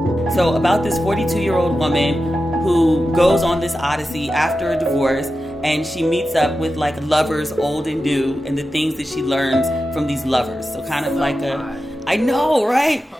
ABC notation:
X:1
M:4/4
L:1/16
Q:1/4=78
K:C#m
V:1 name="Felt piano"
B [Bg] E [Bg] g [Bg] E [Bg] B [Bg] E [Bg] g [Bg] E [Bg] | e4- e f e d c6 B2 | c6 A8 F2 | e8 c6 B2 |]
V:2 name="Felt piano"
(3[E,,,E,,]2 [E,B,]2 [E,B,]2 (3[E,B,]2 [E,B,]2 [E,B,]2 (3B,,2 [E,B,]2 [E,B,]2 (3[E,B,]2 [E,B,]2 [E,B,]2 | E,,4 B,4 [CG]8 | E,,4 A,4 [CF]8 | E,,4 A,4 [CE]8 |]